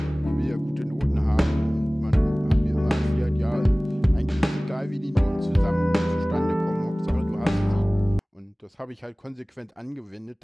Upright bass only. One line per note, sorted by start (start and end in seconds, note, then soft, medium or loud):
0.00 0.43 D2 medium
1.01 1.36 C#2 medium
1.39 2.10 D2 loud
2.14 3.47 D2 medium
4.05 4.40 C#2 medium
5.18 6.51 E2 loud
7.08 7.43 D2 medium
7.46 8.18 G1 medium